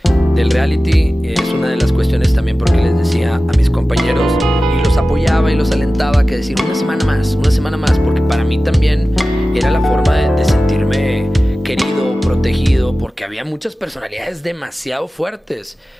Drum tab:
HH |xxxxxx|xxxxxx|xxxxxx|xxxxxx|
SD |---r--|---r--|---r--|---r--|
BD |o-o--o|o-o--o|o-o--o|o-o--o|

HH |xxxxxx|
SD |---r--|
BD |o-o--o|